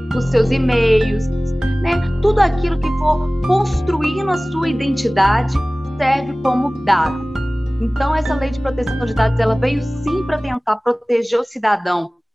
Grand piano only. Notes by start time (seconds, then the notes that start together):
0.11 F6
0.72 F6
1.01 A6
1.62 G6
1.93 F6
2.83 C6
3.44 D6
4.04 D#6
4.34 F6
5.25 F6
5.55 D6
6.45 D6
7.06 D#6
7.36 F6
7.96 F6
8.25 A6
8.87 G6
9.17 F6
10.07 D6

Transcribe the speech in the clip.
os seus e-mails, né? Tudo aquilo que for construindo a sua identidade serve como dado. Então, essa lei de proteção de dados ela veio sim para tentar proteger o cidadão